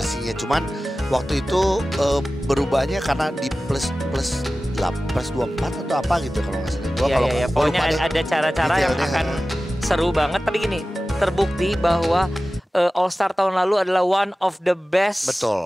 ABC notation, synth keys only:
X:1
M:4/4
L:1/16
Q:"Swing 16ths" 1/4=95
K:C#dor
V:1 name="Synth keys"
[G,A,DA] z2 [G,A,DA]3 [G,CEc]2 [G,CEc]3 [G,CEc] z4 | [F,B,DA] z2 [F,B,DA]3 [F,B,DA]2 [G,B,EB]3 [G,B,EB] z2 [G,A,DA]2 | [G,A,DA] z2 [G,A,DA]3 [G,CEc]2 [G,CEc]3 [G,CEc] z4 | [F,B,DA] z2 [F,B,DA]3 [F,B,DA]2 [G,B,EB]3 [G,B,EB] z2 [G,A,DA]2 |
[G,A,DA] z2 [G,A,DA]3 [G,CEc]2 [G,CEc]3 [G,CEc] z4 |]